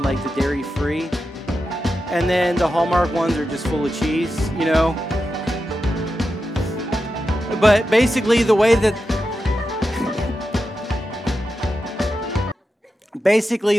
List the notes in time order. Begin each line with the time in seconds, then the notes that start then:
0.03 G1 G2 D3 G3 B3 D4 G4 A5 D6, kick, snare
0.15 snare
0.25 G3 B3 D4 G4 A5 D6, snare
0.40 D2 G3 B3 D4 G4 B5, kick, snare, hi-hat pedal
0.60 G3 B3 D4 G4, snare
0.75 E2 G2 D3 G3 B3 D4 G4, kick, snare
0.97 G3 B3 D4 G4, muted upright bass stroke, snare
1.11 B1 G3 B3 D4 G4, kick, snare, hi-hat pedal
1.32 B1 G3 B3 D4 G4, snare
1.48 D2 D3 F#3 A3 D4 F#4, kick, snare
1.66 F#4 G#5, snare
1.70 A3 D4 F5 A5, muted upright bass stroke
1.83 F#2 F#3 A3 D4 F#4 F5 A5, kick, snare, hi-hat pedal
2.03 A3 D4 F#4 F5 A5, muted upright bass stroke, snare
2.19 A2 D3 F#3 A3 D4 F#4 D5 F#5, kick, snare
2.32 snare
2.40 A3 D4 F#4 D5 F#5, muted upright bass stroke, snare
2.54 C3 F#3 A3 D4 F#4 D5 F#5, kick, snare, hi-hat pedal
2.77 B2 A3 D4 F#4 A4 D5, snare
2.91 D2 D3 F#3 A3 D4 F#4, kick, snare
3.03 snare
3.13 D3 A3 D4 F#4, muted upright bass stroke, snare
3.28 A2 D3 F#3 A3 B3 D4 F#4, kick, snare, hi-hat pedal
3.48 D3 F#3 A3 D4 F#4, muted upright bass stroke, snare
3.64 B2 D3 F#3 A3 D4 F#4, kick, snare
3.86 D3 A3 D4 F#4, muted upright bass stroke, snare
4.01 F#2 D3 F#3 A3 B3 D4 F#4, kick, snare, hi-hat pedal
4.21 F#2 D3 A3 D4 F#4, snare
4.36 G1 G2 D3 G3 B3 D4 G4, kick, snare
4.56 G2 D3 G4 G#5, muted upright bass stroke, snare
4.60 G3 B3 D4 F5 A5
4.73 B1 G2 E3 G3 B3 D4 G4 F5 A5, kick, snare, hi-hat pedal
4.94 G2 D3 G3 B3 D4 G4 F5 A5, muted upright bass stroke, snare
5.09 D2 G2 D3 G3 B3 D4 G4 D5 F#5, kick, snare
5.30 G2 D3 G3 B3 D4 G4 D5, muted upright bass stroke, snare
5.35 F#5
5.46 E2 G2 E3 G3 B3 G4 D5 F#5, kick, snare, hi-hat pedal
5.67 E2 G2 D3 G3 B3 D4 G4 A4, snare
5.83 A1 A2 E3 G3 A3 B3 C#4 A4, kick, snare
5.95 snare
6.04 A2 E3 G3 A3 C#4 A4, muted upright bass stroke, snare
6.18 E2 A2 F#3 G3 A3 C#4 A4, kick, snare, hi-hat pedal
6.40 A2 E3 G3 A3 C#4 A4, muted upright bass stroke, snare
6.55 F#2 A2 E3 G3 A3 B3 C#4 A4, kick, snare
6.76 A2 E3 G3 A3 C#4 A4, muted upright bass stroke, snare
6.88 G3 A3 G#5
6.92 C#2 A2 F#3 C#4 A4 E5 A5, kick, snare, hi-hat pedal
7.12 C#2 A2 E3 G3 A3 C#4 A4 E5 A5, snare
7.27 D2 D3 F#3 A3 F#4 A4 F#5 B5, kick, snare
7.40 snare
7.48 D3 F#3 A3 D4 F#4 A4 F#5 B5, muted upright bass stroke, snare
7.63 F#2 D3 F#3 B3 F#4 A4 F5 A5, kick, snare, hi-hat pedal
7.85 D3 A3 F#4 A4, muted upright bass stroke, snare
8.00 A2 D3 F#3 A3 F#4 A4, kick, snare
8.12 snare
8.20 D3 A3 F#4 A4, muted upright bass stroke, snare
8.35 C3 D3 F#3 A3 B3 D4 F#4 A4, kick, snare, hi-hat pedal
8.57 B2 D3 A3 F#4 A4, snare
8.71 G1 G2 D3 G3 B3 D4 G4 D5 G5 B5, kick, snare
8.92 G3 B3 D4 G4 D5 G5 B5, muted upright bass stroke, snare
9.07 G1 G3 B3 D4 G4 D5 G5 B5, kick, snare, hi-hat pedal
9.23 A4
9.28 G3 B3 D4 G4 D5 G5 B5, muted upright bass stroke, snare
9.33 G4
9.38 snare
9.43 B1 G2 D3 G3 B3 D4 G4 B4 D5 G5 B5, kick, snare
9.58 D5
9.66 G3 B3 D4 G4 A4 D5 G5 B5, muted upright bass stroke, snare
9.80 D2 G3 B3 D4 G4 D5 G5 B5, kick, snare, hi-hat pedal
9.94 B4
10.01 G3 B3 D4 G4 D5 G5 B5, snare
10.07 D5
10.11 snare
10.16 D2 D3 F#3 A3 D4 F#4 D5 F#5 A5, kick, snare
10.38 A3 D4 F#4 D5 F#5 A5, muted upright bass stroke, snare
10.53 A2 F#3 A3 D4 F#4 D5 F#5 A5, kick, snare, hi-hat pedal
10.74 A3 D4 F#4 D5 F#5 A5, muted upright bass stroke, snare
10.83 snare
10.89 F#2 D3 F#3 A3 D4 F#4 D5 F#5 A5, kick, snare
11.10 F#2 A3 D4 F#4 D5 F#5 A5, snare
11.24 B1 F#3 A3 D4 D5 F#5 A5, kick, snare, hi-hat pedal
11.29 F#4
11.45 D4 F#4 D5 F#5 A5, snare
11.49 A3, muted upright bass stroke
11.56 D5, snare
11.61 D2 D3 F#3 A3 D4 F#4 F#5 A5, kick, snare
11.82 A3 D4 F#4 D5 F#5 A5, muted upright bass stroke, snare
11.96 D2 F#3 A3 D4 F#4 D5 F#5 A5, kick, snare, hi-hat pedal
12.11 A4
12.19 A3 D4 F#4 D5 F#5 A5, muted upright bass stroke, snare
12.23 F4
12.28 D5, snare
12.33 F#2 D3 F#3 A3 D4 F#4 B4 F#5 A5, kick, snare
12.48 D5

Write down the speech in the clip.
like the dairy free, and then the Hallmark ones are just full of cheese. You know. but basically, the way that basically